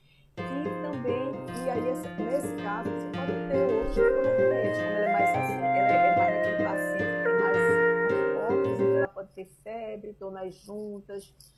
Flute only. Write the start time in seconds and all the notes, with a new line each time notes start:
3.96 A#4
4.08 C5
4.51 D#5
5.06 F5
5.34 G5
5.60 F5
6.28 D#5
6.70 D5
7.25 A#4
8.91 C#5